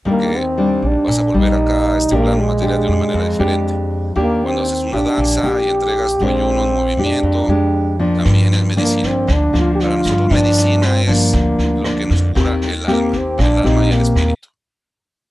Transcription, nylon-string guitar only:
\new Staff \with { instrumentName = "Nylon-string guitar" } { \time 4/4 \key ees \major \tempo 4 = 117 << { <g bes d'>8 r8 <g bes d'>4 r8 <g bes>4. | <aes d' g'>8 r8 <aes d' g'>4 r8 <aes d' g'>4. | <bes d' g'>4 r8 <bes d' g'>4 <bes d' g'>4. | <aes d' g'>4 r8 <aes d' g'>4 <aes d' g'>4 <f bes d'>8~ |
<f bes d'>4 <f bes d'>4. <f bes d'>4. | <f bes d'>4 r8 <f bes d'>4. <f bes d'>4 | <bes c' g'>8 r8 <bes c' g'>4 r8 <bes c' g'>4. | } \\ { ees2 bes,2 | bes,2 f,2 | ees2 bes,2 | bes,2 f,2 |
g,2 d2 | g,2 d2 | ees2 bes,2 | } >> }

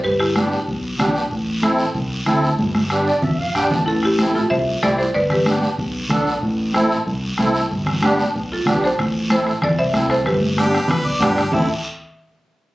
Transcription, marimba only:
\new Staff \with { instrumentName = "Marimba" } { \time 4/4 \key a \minor \tempo 4 = 188 <g' b'>8 <e' g'>2 r4. | r1 | r1 | <e' a'>8 <e' g'>4 <f' a'>8 <c'' e''>4 <a' d''>8 <a' c''>8 |
<b' d''>8 <g' b'>2 r4. | r1 | r2 r8 <f' a'>4 <a' c''>8~ | <a' c''>4 <a' c''>4 <a' d''>8 <c'' e''>4 <a' c''>8 |
<g' b'>2. r4 | e''8 r2. r8 | }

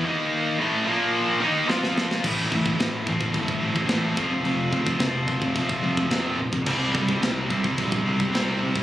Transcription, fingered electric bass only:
\new Staff \with { instrumentName = "Fingered electric bass" } { \clef bass \time 4/4 \key a \phrygian \tempo 4 = 108 r1 | a,,8 a,,8 a,,8 a,,8 g,,8 a,,8 a,,8 f,,8 | f,,8 f,,8 f,,8 f,,8 f,,8 f,,8 f,,8 bes,,8 | c,8 c,8 c,8 c,8 bes,,8 c,8 c,8 c8 | }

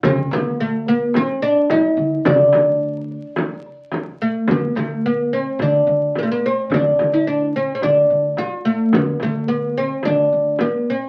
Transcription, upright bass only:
\new Staff \with { instrumentName = "Upright bass" } { \clef bass \time 4/4 \tempo 4 = 108 d,8 d,2 r4 d,8 | d,2 r2 | d,8 d,4. d,8 d,8 r4 | d,8 d,4. d,8 d,8 r4 |
d,8 d,4. d,8 d,8 r4 | }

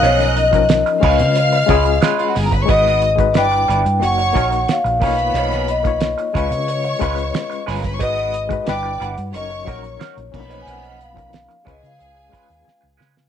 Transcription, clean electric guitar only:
\new Staff \with { instrumentName = "Clean electric guitar" } { \time 4/4 \key des \mixolydian \tempo 4 = 90 <eis cis' dis' ais'>8 r4 <aes des' f' ces''>16 r8. <aes des' f' ces''>16 r16 <aes des' f' ces''>8 r8 | <ces' ees' ges' ces''>8 r4 <g d' e' b'>16 r8. <ges des' ees' bes'>16 r8. <eis cis' dis' ais'>16 r16 | <eis cis' dis' ais'>8 r4 <aes des' f' ces''>16 r8. <aes des' f' ces''>16 r8. <aes des' f' ces''>16 r16 | <ces' ees' ges' ces''>8 r4 <g d' e' b'>16 r8. <bes ees' ges' bes'>16 r16 <bes ees' ges' bes'>16 r8 <eis cis' dis' ais'>16 |
<eis cis' dis' ais'>8 r4 <aes des' f' ces''>16 r8. <aes des' f' ces''>16 r8. <aes des' f' ces''>16 r16 | }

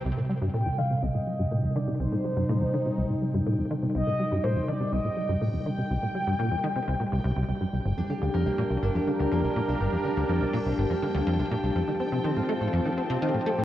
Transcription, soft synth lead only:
\new Staff \with { instrumentName = "Soft synth lead" } { \time 4/4 \key c \dorian \tempo 4 = 123 r4 g''8 f''8 ees''4. d''8 | c''2. r4 | ees''4 c''8 d''8 ees''4 r8 g''8~ | g''2.~ g''8 r8 |
r1 | r1 | r1 | }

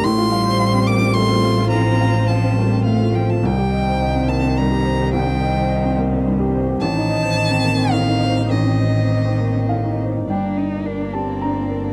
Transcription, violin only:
\new Staff \with { instrumentName = "Violin" } { \time 3/4 \key g \minor \tempo 4 = 106 c'''4. d'''8 c'''4 | bes''4 a''4 f''8 g''16 a''16 | g''4. a''8 bes''4 | g''4. r4. |
a''2 f''4 | ees''2~ ees''8 r8 | g16 bes16 d'16 bes16 g16 bes16 d'16 bes16 g16 bes16 d'16 bes16 | }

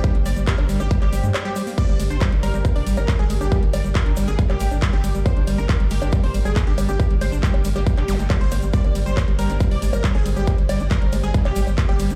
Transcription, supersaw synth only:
\new Staff \with { instrumentName = "Supersaw synth" } { \time 4/4 \key g \phrygian \tempo 4 = 138 g'16 r16 d''16 r16 bes'8 r16 g'16 r16 g'8 r8 g'8 r16 | d''8 r16 c''8 r16 bes'8 r16 d''16 r16 bes'16 r16 aes'16 r16 g'16~ | g'16 r16 d''16 r16 bes'8 r16 aes'16 r16 g'8 r8 g'8 r16 | c''8 r16 bes'8 r16 g'8 r16 c''16 r16 aes'16 r16 g'16 r16 g'16~ |
g'16 r16 c''16 r16 g'8 r16 g'16 r16 g'8 r8 c''8 r16 | d''8 r16 c''8 r16 bes'8 r16 d''16 r16 bes'16 r16 aes'16 r16 g'16~ | g'16 r16 d''16 r16 bes'8 r16 aes'16 r16 g'8 r8 g'8 r16 | }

